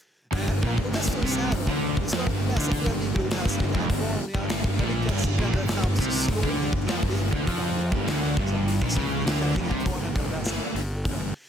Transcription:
0.32 G1 G2, kick, open hi-hat
0.47 G1 G2, kick
0.62 A#1 A#2, kick
0.78 G1 G2, kick
0.92 G1 G2, snare, open hi-hat
1.08 G1 G2, kick
1.22 C2 C3, kick
1.52 G1 G2, kick, open hi-hat
1.67 D2 D3, kick
1.97 G1 G2, kick
2.12 F2 F3, snare, open hi-hat
2.26 G1 G2, kick
2.56 D2 D3, kick
2.72 kick, open hi-hat
2.86 G1 G2, kick
3.16 G1 G2, kick
3.31 snare, open hi-hat
3.45 G1 G2, kick
3.60 G1 G2, kick
3.74 F1 F2, kick
3.89 G1 G2, kick, open hi-hat
4.34 G1 G2, kick
4.49 snare, open hi-hat
4.64 G1 G2, kick
4.79 A#1 A#2, kick
5.09 G1 G2, kick, crash
5.24 G1 G2, kick
5.39 A#1 A#2, kick
5.53 G1 G2, kick
5.68 G1 G2, snare, open hi-hat
5.83 G1 G2, kick
5.98 C2 C3, kick
6.28 G1 G2, kick, open hi-hat
6.43 D2 D3, kick
6.73 G1 G2, kick
6.88 F2 F3, snare, open hi-hat
7.03 G1 G2, kick
7.32 D2 D3, kick
7.47 F2 F3, kick, open hi-hat
7.91 G1 G2, kick
8.07 D2 D3, snare, open hi-hat
8.37 G1 G2, kick
8.68 open hi-hat
8.81 A#1 A#2, kick
8.96 C#2 C#3, kick
9.25 D2 D3, snare, open hi-hat
9.54 F1 F2, kick
9.70 C2 C3, kick
9.86 G1, kick, open hi-hat
9.99 G1
10.16 C2, kick, open hi-hat
10.30 G1
10.46 snare, open hi-hat
10.74 G1, open hi-hat
11.05 G1, kick, open hi-hat
11.20 G1

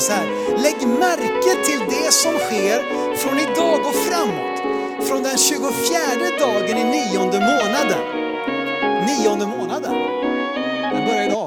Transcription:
Already playing: C5
0.11 G#2 C#5
0.29 B4
0.46 B3 C#4 F4 G#4
0.66 A4
0.81 B3 C#4 F4 G#4 B4
1.17 F#2 A4
1.35 B4
1.53 A3 C#4 F#4 G#4 C#5
1.80 A4
1.87 A3 C#4 F#4 G#4 B4
2.05 C#5
2.22 B2 D5
2.41 F#5
2.55 B3 D4 F#4 A4 D5
2.79 C#5
2.90 B3 D4 F#4 A4
2.95 B4
3.12 A4
3.25 C#3 C#5
3.47 B4
3.58 G#3 C#4 F4 G#4
3.94 G#3 C#4 F4 G#4 A4
4.16 G#4
4.29 F#2 F#4
4.64 A3 C#4 F#4 G#4
4.98 A3 C#4 F#4 G#4
5.35 F#2
5.68 A#3 C#4 F#4 A#4
5.87 B4
6.04 A#3 C#4 F#4 A#4 C#5
6.37 D#5
6.41 B2
6.72 B3 D#4 F#4 B4 F#5
7.10 B3 D#4 F#4 B4
7.41 F5
7.45 D#2
7.60 D#5
7.77 A#3 D#4 F#4 A#4 C#5
7.95 B4
8.13 A#3 D#4 F#4 A#4
8.32 A#4
8.47 C#3 C#5
8.66 C#5
8.82 G#3 C#4 F#4 G#4 G#5
9.17 G#3 C#4 D#4 F4
9.52 B2
9.87 B3 C#4 D#4 F#4 A#4
10.07 B4
10.22 B3 C#4 D#4 F#4 C#5
10.56 C3 D#5
10.84 G#5
10.90 G#3 C4 D#4 G#4 F#5
11.26 G#3 C4 D#4 G#4

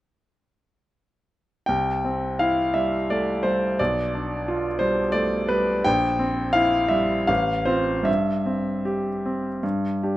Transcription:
1.66 C2 G5
2.05 C4
2.39 E4 F5
2.74 G3 E5
3.10 A3 D5
3.43 G3 C5
3.79 B1 D5
4.14 D4
4.48 F4
4.79 G3 C5
5.12 A3 D5
5.49 G3 B4
5.84 A#1 G5
6.19 C4
6.53 E4 F5
6.88 G3 E5
7.27 A1 F5
7.65 C4 F4 C5
8.03 G2 E5
8.46 C4
8.85 G4
9.26 C4
9.63 G2
10.03 D4 G4

